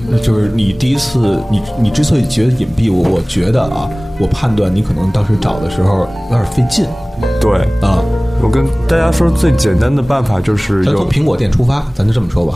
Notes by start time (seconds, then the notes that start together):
Already playing: A#2
0.03 A#3
0.08 A4
0.13 D5
0.95 F5 A#5
1.23 D5 G5
1.67 C5 F5
1.77 C3
1.82 A#3
1.87 D#4
1.92 D5
3.56 D#3
3.61 D4
3.66 G4
3.71 F5
4.99 A#5
5.35 F3
5.39 D#4 G4 G5
5.46 A4 D5
5.72 G5
5.87 F5
6.16 A5
6.32 G5
6.60 F5
6.76 D5
7.17 A#1 A#2 A#3
7.22 A4 C5 D5
7.91 A#2 A#3
7.96 A4 A#4 F5
8.12 A#4
8.41 A4
8.57 A#4
8.79 A#2 A#3
8.85 A4 D5
8.96 C3 A#3
9.00 C2 D#4 D5
9.47 C5
9.74 D2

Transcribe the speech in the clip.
就是你第一次，你你之所以觉得隐蔽，我我觉得啊，我判断你可能当时找的时候有点费劲对，啊。我跟大家说，最简单的办法就是从苹果店出发，咱就这么说吧。